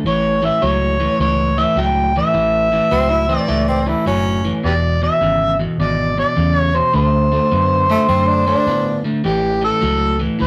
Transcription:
0.04 fingered electric bass A1, clean electric guitar A2 E3, harmonica C#5
0.42 clean electric guitar A2 E3, harmonica E5
0.62 fingered electric bass C#2, clean electric guitar A2 F#3, harmonica C#5
1.00 clean electric guitar A2 E3
1.19 fingered electric bass C#2, clean electric guitar A2 E3, harmonica C#5
1.58 clean electric guitar A2 E3, harmonica E5
1.76 fingered electric bass C#2, clean electric guitar A2 F#3, harmonica G5
2.16 clean electric guitar A2 E3, harmonica E5
2.34 fingered electric bass A1, clean electric guitar A2 E3
2.72 clean electric guitar A2 E3
2.91 fingered electric bass C#2, clean electric guitar A2 F#3, tenor saxophone C4
3.10 tenor saxophone E4
3.28 clean electric guitar A2 E3, tenor saxophone C4
3.39 harmonica D5
3.48 fingered electric bass C#2, clean electric guitar A2 E3, tenor saxophone A3
3.68 tenor saxophone C4
3.86 clean electric guitar A2 E3, tenor saxophone E4
4.06 fingered electric bass F#1, clean electric guitar A2 F#3, tenor saxophone C#4
4.44 clean electric guitar A2 E3
4.64 fingered electric bass E1, clean electric guitar E2 B2, harmonica G4 B4 D5
5.02 clean electric guitar E2 B2, harmonica E5
5.21 fingered electric bass G#1, clean electric guitar E2 C#3
5.59 clean electric guitar E2 B2
5.78 fingered electric bass G#1, clean electric guitar E2 B2, harmonica D5
6.18 clean electric guitar E2 B2, harmonica D5
6.36 clean electric guitar E2 C#3, fingered electric bass E2
6.57 harmonica C#5
6.75 clean electric guitar E2 B2, harmonica C5
6.94 fingered electric bass D2, clean electric guitar D3 A3, harmonica C5
7.32 clean electric guitar D3 A3
7.52 fingered electric bass F#2, clean electric guitar D3 B3
7.90 clean electric guitar D3 A3, tenor saxophone A3
8.08 fingered electric bass F#2, clean electric guitar D3 A3, tenor saxophone C4
8.27 tenor saxophone D4
8.47 clean electric guitar D3 A3, tenor saxophone D4
8.67 fingered electric bass A2, clean electric guitar D3 B3
9.04 clean electric guitar D3 A3
9.24 fingered electric bass A1, clean electric guitar A2 E3, harmonica G4
9.61 clean electric guitar A2 E3, harmonica A4
9.81 fingered electric bass C#2, clean electric guitar A2 F#3
10.19 clean electric guitar A2 E3
10.39 fingered electric bass C#2, clean electric guitar A2 E3, harmonica C#5

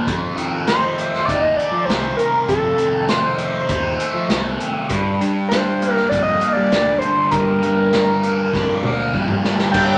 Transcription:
Already playing: distorted electric guitar F3 D#4
0.07 picked electric bass F2, distorted electric guitar F2, kick, closed hi-hat
0.35 picked electric bass F2, distorted electric guitar D#3, closed hi-hat
0.67 distorted electric guitar D#4, analog synth lead C5, snare, closed hi-hat
0.98 distorted electric guitar A3, closed hi-hat
1.14 snare
1.25 picked electric bass D#2, distorted electric guitar D#4, analog synth lead D5, kick, closed hi-hat
1.41 analog synth lead D#5
1.56 distorted electric guitar A3, analog synth lead D5, closed hi-hat
1.71 picked electric bass F3
1.85 picked electric bass C2, distorted electric guitar D#3, analog synth lead C5
1.90 snare, closed hi-hat
2.17 distorted electric guitar C3, analog synth lead A#4, closed hi-hat
2.48 picked electric bass F2, distorted electric guitar F2, analog synth lead A4, kick, closed hi-hat
2.78 picked electric bass F2, distorted electric guitar D#3, closed hi-hat
3.09 distorted electric guitar D#4, analog synth lead C5, snare, closed hi-hat
3.38 distorted electric guitar A3, closed hi-hat
3.68 picked electric bass D#2, distorted electric guitar D#4, kick, closed hi-hat
3.99 distorted electric guitar A3, closed hi-hat
4.14 picked electric bass F3
4.29 picked electric bass C2, distorted electric guitar D#3, snare, closed hi-hat
4.60 distorted electric guitar C3, closed hi-hat
4.89 picked electric bass G2, distorted electric guitar G2, kick, closed hi-hat
5.21 picked electric bass G2, distorted electric guitar G3, closed hi-hat
5.48 analog synth lead C5, snare, closed hi-hat
5.53 distorted electric guitar D4
5.82 distorted electric guitar A#3, closed hi-hat
5.92 analog synth lead A#4
5.97 snare
6.09 picked electric bass F2, distorted electric guitar D4, analog synth lead D5, kick, closed hi-hat
6.23 analog synth lead D#5
6.41 distorted electric guitar A#3, closed hi-hat
6.53 picked electric bass G3, analog synth lead D5
6.71 picked electric bass D2, distorted electric guitar G3, snare, closed hi-hat
6.98 analog synth lead C5, closed hi-hat
7.04 distorted electric guitar D3
7.31 picked electric bass G2, distorted electric guitar G2, analog synth lead A#4, kick, closed hi-hat
7.62 picked electric bass G2, distorted electric guitar G3, closed hi-hat
7.93 distorted electric guitar D4, snare, closed hi-hat
8.23 distorted electric guitar A#3, closed hi-hat
8.53 picked electric bass F2, distorted electric guitar D4, kick, snare
8.83 picked electric bass D2, distorted electric guitar A#3, mid tom
9.14 picked electric bass F2, distorted electric guitar G3, kick
9.28 mid tom
9.43 picked electric bass G2, distorted electric guitar D3, snare
9.59 snare
9.72 distorted electric guitar G2 D3 G3, picked electric bass G2, tonewheel organ G3 A#3 D4 G4, analog synth lead G5, kick, crash

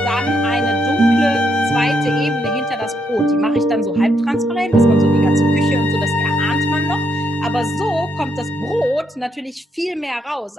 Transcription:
Already playing: nylon-string guitar G2 A#4 D5, violin F#5
0.26 nylon-string guitar D4, violin G5
0.62 nylon-string guitar A#4
0.98 nylon-string guitar A#3
1.35 nylon-string guitar A#4
1.70 nylon-string guitar D3
2.07 nylon-string guitar A#4
2.44 nylon-string guitar D5
2.82 nylon-string guitar A#4
3.19 nylon-string guitar D4
3.56 nylon-string guitar A#4
3.96 nylon-string guitar A#3
4.34 nylon-string guitar A#4
4.72 nylon-string guitar G2 D3 A#3 D4 G4 A#4, violin A#5

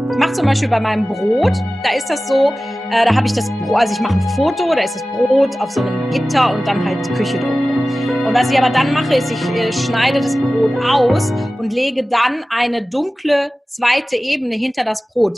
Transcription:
Already playing: upright piano B2 D#3 F3 C#4
0.10 upright piano B4
0.43 cello G#2, string section G#3 G#4 B4 F#5
1.43 cello F#2
3.09 cello G#2, string section G#5
4.10 cello F#2
5.76 upright piano B2, string section C#4 D#5 F5
6.10 upright piano D#3
6.75 upright piano F3
7.10 upright piano B2
7.42 upright piano C#4
7.76 upright piano B2
8.09 upright piano B4
8.42 upright piano B2
8.76 upright piano D#3
9.41 upright piano F3
9.76 upright piano B2
10.09 upright piano C#4
10.42 upright piano B2
10.76 upright piano B4
11.09 cello G#2, upright piano B2 F#3 G#3 D#4, string section G#3 G#4 B4 F#5

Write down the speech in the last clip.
Ich mache zum Beispiel bei meinem Brot, da ist das so, äh, da habe ich das Brot, also ich mache ein Foto, da ist das Brot auf so einem Gitter und dann halt Küche drumherum. Und was ich aber dann mache, ist, ich äh, schneide das Brot aus und lege dann eine dunkle zweite Ebene hinter das Brot.